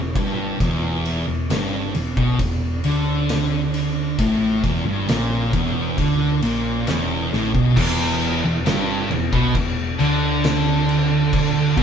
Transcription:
Already playing: E1 E2
0.15 G1 G2, kick, ride
0.60 E1 E2, kick, ride
1.06 ride
1.27 E1 E2
1.49 G1 G2, snare, ride
1.94 E1 E2, ride
2.17 B1 B2, kick
2.39 E1 E2, kick, ride
2.84 D2 D3, ride
3.29 snare, ride
3.74 ride
4.19 A1 A2, kick, ride
4.64 E1 E2, kick, ride
4.86 G1 G2
5.09 A#1 A#2, snare, ride
5.53 E1 E2, kick, ride
5.98 D2 D3, kick, ride
6.42 A#1 A#2, ride
6.87 E1 E2, snare, ride
7.32 A1 A2, snare
7.54 B1 B2, kick
7.77 E1 E2, kick, crash
8.22 crash
8.44 E1 E2
8.66 G1 G2, snare, crash
9.11 E1 E2, crash
9.33 B1 B2, kick
9.55 E2, kick, crash
10.00 D2 D3, crash
10.44 snare, crash
10.89 crash
11.33 kick, crash
11.77 B1 B2, kick, crash

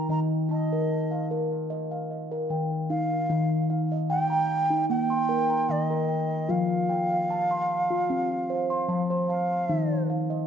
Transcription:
0.09 D#3 D#4 D#5 A#5
0.49 D#4 D#5 A5
0.73 A#4
1.11 F5
1.31 A#4
1.70 D#5
1.91 F5
2.31 A#4
2.50 D#3 G5
2.90 D#4 F5
3.29 D#3 D#4
3.70 F5
3.92 D#5
4.10 G5
4.30 A#5
4.70 D#4
4.90 A#3 G5
5.10 C6
5.29 A#4
5.50 A#5
5.69 D#3 D5 G5
5.82 D#5
5.90 A#4
6.09 G5
6.49 F3 F4 F5
6.89 G5
7.10 F5
7.30 A5
7.51 C6
7.90 F4
8.10 C4
8.50 C5
8.70 C6
8.89 F3 A5
9.10 C5
9.28 F5 A5
9.69 D#3 D#4
10.10 F5
10.30 D#5

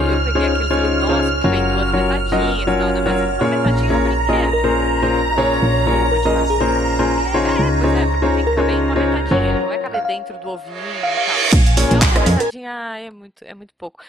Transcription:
Already playing: C#2 C#3 D#4 F4 G#4 C5 C#5 F6
0.35 C#3 D#4 F4 G#4 C5 C#5
0.71 C#3 D#4 F4 G#4 C5 C#5
1.09 C#3 D#4 F4 G#4 C5 C#5
1.44 F#1 F#3 C#4 F4 F#4 A#4 C#5
1.93 F#3 C#4 F4 F#4 A#4 C#5
2.32 F#3 C#4 F4 F#4 A#4 D#5
2.67 F#3 C#4 F4 F#4 A#4 C#5
3.06 F#3 C#4 F4 F#4 A#4 C#5
3.41 A#2 C#4 F4 G#4 A#4 C#5
3.66 A#1 A#5
3.90 A#2 C#4 F4 G#4 A#4 C#5
4.29 A#2 C#4 F4 G#4 A#4 D#5
4.53 A#4
4.64 A#2 C#4 F4 G#4 A#4 C5
5.02 A#2 C#4 F4 G#4 A#4 C5
5.38 A#2 C#4 F4 G#4 A#4 C#5
5.62 A#1
5.87 A#2 C#4 F4 G#4 A#4 C#5
6.11 A#4
6.25 A#2 C#4 F4 G#4 A#4 D#5
6.50 G#4
6.61 A#2 C#4 F4 G#4 A#4 C5
6.99 A#2 C#4 F4 G#4 A#4 C5
7.34 C#3 D#4 F4 G#4 C5 C#5
7.59 C#2
7.84 C#3 D#4 F4 G#4 C5 C#5
8.22 C#3 D#4 F4 G#4 C5 C#5
8.47 A#4
8.57 C#3 D#4 F4 G#4 A#4 C5 C#5
8.96 C#3 D#4 F4 G#4 C5 C#5
9.31 F#1 F#3 C#4 F4 F#4 A#4 C#5
9.94 F5
10.05 F5
10.54 reverse cymbal
11.03 F5
11.17 F5
11.52 A#1 G#5, kick, closed hi-hat, crash
11.66 closed hi-hat
11.77 A#2 C#4 F4 G#4 A#4 C#5, open hi-hat
11.91 A#1, closed hi-hat
12.02 kick, clap, closed hi-hat
12.16 A#2 C#4 F4 G#4 A#4 D#5, cross-stick, closed hi-hat
12.26 F2, open hi-hat
12.40 A#4, closed hi-hat

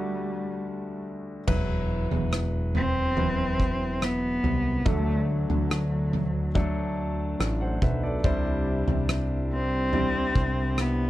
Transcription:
Already playing: D2 D3 G3 A3 D4 F#4 A4
1.48 E1 F#3 E4 B4, kick, floor tom, crash
2.11 E1, floor tom
2.33 cross-stick
2.75 C4, floor tom
3.17 F#3 E4 B4, floor tom
3.60 kick
4.02 B3, cross-stick
4.44 C2, floor tom
4.86 D2 D3 F#3 A3 D4 A4, kick, floor tom
5.31 F#3
5.50 D2, floor tom
5.71 cross-stick
6.13 floor tom
6.55 F#3 A3 D4 A4, kick, floor tom
7.40 A1, cross-stick
7.61 C5 F#5
7.82 B1 B4 E5, kick, floor tom
8.03 A4 D5
8.24 C2 C3 G3 D4 E4 C5, kick, floor tom
8.87 C2, floor tom
9.09 cross-stick
9.53 C4
9.93 G3 D4 E4 D5, floor tom
10.35 C2, kick
10.78 B3, cross-stick

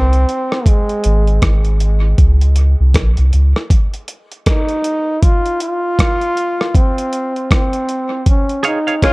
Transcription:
Already playing: C2 C4
0.13 closed hi-hat
0.29 closed hi-hat
0.52 cross-stick
0.66 G#3, kick, closed hi-hat
0.89 closed hi-hat
1.04 G#1, closed hi-hat
1.27 closed hi-hat
1.42 G#1, kick, cross-stick, closed hi-hat
1.65 closed hi-hat
1.80 closed hi-hat
2.18 C#2, kick, closed hi-hat
2.41 closed hi-hat
2.56 closed hi-hat
2.80 C2
2.94 A#1, kick, cross-stick, closed hi-hat
3.17 C2, closed hi-hat
3.33 C#2, closed hi-hat
3.56 cross-stick
3.70 kick, closed hi-hat
3.94 closed hi-hat
4.08 closed hi-hat
4.32 closed hi-hat
4.46 D#4, kick, cross-stick, closed hi-hat
4.69 closed hi-hat
4.84 closed hi-hat
5.23 F4, kick, closed hi-hat
5.46 closed hi-hat
5.60 F4, closed hi-hat
5.99 kick, cross-stick, closed hi-hat
6.21 closed hi-hat
6.37 closed hi-hat
6.61 cross-stick
6.75 C4, kick, closed hi-hat
6.98 closed hi-hat
7.13 closed hi-hat
7.36 closed hi-hat
7.51 C4, kick, cross-stick, closed hi-hat
7.73 closed hi-hat
7.89 closed hi-hat
8.26 C#4, kick, closed hi-hat
8.49 closed hi-hat
8.63 D#4 G#4 C#5 F5, closed hi-hat
8.87 G#4 C#5 F5, closed hi-hat
9.02 G#3 C#4 F4, kick, cross-stick, closed hi-hat

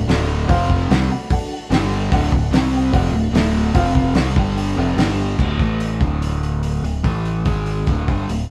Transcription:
Already playing: A3 D4 F#4
0.07 D1 D2 A2 D3 F#4 A4 D5, snare, open hi-hat
0.47 F1 F2 C3 F3 C4 F4 C5 F5, kick, open hi-hat
0.52 F3
0.70 kick
0.89 C2 C3 G3 A3 C4 D4 F#4 A4 D5 F#5, snare, open hi-hat
1.10 A4 D5 F#5 B5
1.30 A4 D5 F#5 A5, kick, open hi-hat
1.53 F#5
1.68 G1 G2 D3 G3 D4 G4, open hi-hat
1.72 G4 D5 G5, snare
2.09 D1 D2 A3 D4 F#4 A4, kick, open hi-hat
2.13 A2 D3 D5 F#5
2.32 D1 D2 A2, kick
2.51 C2 C3 G3 C4 G4 C5, snare, open hi-hat
2.56 G5
2.73 G4 C5 G5
2.92 F1 F2 C3 F3 A3 D4 F#4 A4 D5 F#5, kick, open hi-hat
3.12 D1 D2 A2
3.31 D1 D2 A2 A4 D5, open hi-hat
3.35 D3 E5, snare
3.74 F1 F2 C3 F3 C4 F4 C5 F5, kick, open hi-hat
3.95 kick
4.14 C2 C3 G3 C4 A4 D5 F#5, snare, open hi-hat
4.36 G1 G2 D3 G3 D4 G4 D5 G5 A5, kick
4.57 G5, open hi-hat
4.76 F1 F2 C3 F3 A4 D5 E5 F#5
4.96 G1 G2 D3 G3 D4 G4 D5 G5, snare, open hi-hat
5.38 D1 D2 A2 D3, kick, crash
5.59 A1 A2 E3 A3, kick, open hi-hat
5.80 open hi-hat
6.00 D1 D2 A2 D3, kick, open hi-hat
6.22 open hi-hat
6.43 open hi-hat
6.63 open hi-hat
6.82 D1 D2 A2, open hi-hat
7.04 A1 A2 E3 A3, kick, open hi-hat
7.25 open hi-hat
7.45 G#1 G#2 D#3 G#3, kick, open hi-hat
7.66 open hi-hat
7.87 D1 D2 A2 D3, kick, open hi-hat
8.08 G1 G2 D3 G3, kick, open hi-hat
8.28 D1 D2 A2, open hi-hat

